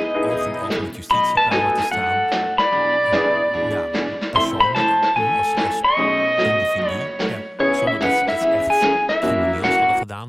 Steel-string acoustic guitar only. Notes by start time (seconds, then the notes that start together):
0.30 E3 B3 D#4 G#4
0.71 E3 B3 D#4 G#4
1.10 B2 F#3 A3 D#4 F#4
1.51 B2 F#3 A3 D#4 F#4
1.92 B2 F#3 A3 D#4 F#4
2.31 B2 F#3 A3 D#4 F#4
2.72 B2 E3 B3 D4 G#4
3.13 B2 E3 B3 D4 G#4
3.54 B2 E3 B3 D4 G#4
3.94 B2 E3 B3 D4 G#4
4.34 C3 E3 A3 E4 A4
4.76 C3 E3 A3 E4 A4
5.16 C3 E3 A3 E4 A4
5.56 C3 E3 A3 E4 A4
5.97 B2 F#3 A3 D#4 F#4
6.37 B2 F#3 A3 D#4 F#4
6.77 B2 F#3 A3 D#4 F#4
7.19 B2 F#3 A3 D#4 F#4
7.59 C#3 E3 B3 C#4 G#4
8.00 C#3 E3 B3 C#4 G#4
8.41 C#3 E3 B3 C#4 G#4
8.80 C#3 E3 B3 C#4 G#4
9.21 C#3 E3 A#3 C#4 F#4
9.63 C#3 E3 A#3 C#4 F#4